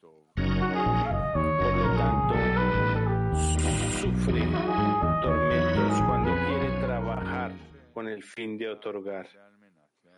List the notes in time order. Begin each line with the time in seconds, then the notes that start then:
0.37 F#1 F#3 C#4 D#4 A#4
0.61 F#4
0.75 G#4
0.86 A#1
1.06 F5
1.11 F#1 D#5
1.24 muted fingered electric bass stroke
1.35 D#2 C#5
1.58 F#1 F#3 C#4 D#4 A#4
1.84 A#1 A#4
1.97 G#4
2.09 C#2
2.23 A#1
2.31 B1 G3 B3 D#4 A4
2.57 B4
2.73 A1
2.95 A4
3.07 G4
3.32 D#2
3.55 G3 B3 D#4 F4
3.70 A1
3.94 muted fingered electric bass stroke
4.05 B1
4.28 E2 F#3 D#4 E4 G#4
4.53 E4 F#4
4.61 F#4
4.68 G#4
4.78 G#2
5.02 E2 D#5
5.26 D#2 C#5
5.50 E2 F#3 D#4 E4 B4
5.75 G#2 A#4
5.89 G#4
6.00 B1
6.13 B1
6.23 F2 F3 B3 C#4 G#4 B4
6.50 C#5
6.62 B1
6.88 B4
6.99 A#4
7.21 F#2 F#3 A#3 D#4 G#4
7.46 F#3 A#3 D#4 G#4
7.60 D#2
7.70 D#2
7.95 F2